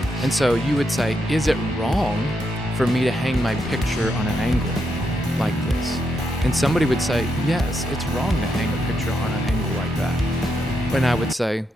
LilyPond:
<<
  \new Staff \with { instrumentName = "Distorted electric guitar" } { \clef bass \time 4/4 \key a \major \tempo 4 = 127 <a, e a>8 <e a>8 <a, e a>4. <e a>8 <a, e a>8 <e a>8 | <a, e a>8 <e a>8 <a, e a>4. <e a>8 <a, e a>8 <e a>8 | <e, b, e>8 <b, e>8 <e, b, e>8 <e, b, e>8 <e, b, e>8 <e, b, e>8 <e, b, e>8 <b, e>8 | <e, b, e>8 <b, e>8 <e, b, e>8 <e, b, e>8 <e, b, e>8 <e, b, e>8 <e, b, e>8 <b, e>8 |
<e, b, e>8 <b, e>8 <e, b, e>8 <e, b, e>8 <e, b, e>8 <e, b, e>8 <e, b, e>8 <b, e>8 | <e, b, e>8 <b, e>8 <e, b, e>8 <e, b, e>8 <e, b, e>8 <e, b, e>8 <e, b, e>8 <b, e>8 | }
  \new Staff \with { instrumentName = "Fingered electric bass" } { \clef bass \time 4/4 \key a \major a,,4 a,,8 a,,8 a,,4 a,,8 e,8 | a,,4 a,,8 a,,8 a,,4 a,,8 e,8 | e,,4 e,,4 e,,8 gis,,8 e,,8 d,8 | e,,4 e,,4 e,,8 gis,,8 e,,8 d,8 |
e,,4 e,,4 e,,8 gis,,8 e,,8 d,8 | e,,4 e,,4 e,,8 gis,,8 e,,8 d,8 | }
  \new DrumStaff \with { instrumentName = "Drums" } \drummode { \time 4/4 <cymc bd>4 cymc8 sn8 <cymc sn>4 <cymc bd>4 | <cymc bd>4 cymc4 <cymc sn>4 <bd sn>16 sn16 sn16 sn16 | <cymc bd>4 hho8 bd16 sn16 <hho sn>4 hho4 | <hho bd>4 hho8 bd8 <hho sn>4 hho4 |
<hho bd>4 hho8 bd16 sn16 <hho sn>4 hho4 | <hho bd>4 hho8 bd16 sn16 <hho sn>4 hho4 | }
>>